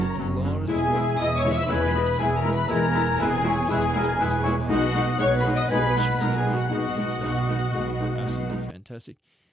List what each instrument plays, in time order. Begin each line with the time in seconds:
Already playing: double bass section F#1, cello section F#2, violin section A#4 A#5, flute section A#4, oboe C#5
0.18 double bass section F#1, cello section F#2, viola section F#3 C#4
0.45 viola section F#3 C#4
0.68 double bass section E1, cello section E2, french horn section G#3 E4, viola section G#3 E4, flute section G#4, violin section G#4 G#5, oboe E5
0.95 viola section G#3 E4
1.19 double bass section E1, cello section E2, viola section G#3 E4, flute section D#5, violin section D#5 D#6
1.36 violin section C#5 C#6, flute section C#5
1.45 viola section G#3 E4
1.52 flute section E5, violin section E5 E6
1.68 double bass section E1, cello section E2, french horn section G#3 E4, viola section G#3 E4, violin section B4 B5, flute section B4, oboe G#5
1.96 viola section G#3 E4, oboe D#5
2.19 double bass section E1, cello section E2, viola section G#3 E4, violin section G#4 G#5, flute section G#4, oboe E5
2.37 violin section A#4 A#5, flute section A#4
2.45 viola section G#3 E4
2.52 violin section B4 B5, flute section B4
2.70 double bass section E1, cello section E2, viola section G#3 E4, french horn section G#3 E4, violin section A#4 A#5, flute section A#4, oboe G#5
2.95 viola section G#3 E4
3.18 double bass section E1, cello section E2, viola section G#3 E4, violin section G#4 G#5, flute section G#4, oboe B4
3.45 viola section G#3 E4, oboe C#5
3.68 double bass section E1, cello section E2, french horn section G#3 E4, viola section G#3 E4, violin section G#4 G#5, flute section G#4, oboe B4
3.95 viola section G#3 E4, oboe A#4
4.19 double bass section E1, cello section E2, viola section G#3 E4, oboe B4
4.43 viola section G#3 E4, oboe C#5
4.69 double bass section B1, cello section B2, french horn section G#3 D#4, viola section G#3 D#4, violin section F#4 F#5, flute section F#4, oboe D#5
4.94 viola section G#3 D#4
5.19 double bass section B1, cello section B2, viola section G#3 D#4, violin section C#5 C#6, flute section C#5, oboe F#5
5.36 violin section B4 B5, flute section B4
5.46 viola section G#3 D#4
5.52 violin section D#5 D#6, flute section D#5
5.69 double bass section B1, cello section B2, viola section G#3 D#4, french horn section G#3 D#4, violin section B4 B5, flute section B4, oboe G#5
5.96 viola section G#3 D#4, oboe F#5
6.20 double bass section B1, cello section B2, viola section G#3 D#4, flute section A#4, violin section A#4 A#5
6.36 violin section G#4 G#5, flute section G#4
6.47 viola section G#3 D#4
6.53 flute section F#4, violin section F#4
6.58 violin section F#5
6.70 double bass section B1, cello section B2, french horn section G#3 D#4, viola section G#3 D#4, flute section F#4, violin section F#4 F#5, oboe D#5
6.98 viola section G#3 D#4
7.22 double bass section B1, cello section B2, viola section G#3 D#4
7.49 viola section G#3 D#4
7.73 double bass section B1, cello section B2, french horn section G#3 D#4, viola section G#3 D#4
8.01 viola section G#3 D#4
8.23 double bass section B1, cello section B2, viola section G#3 D#4
8.50 viola section G#3 D#4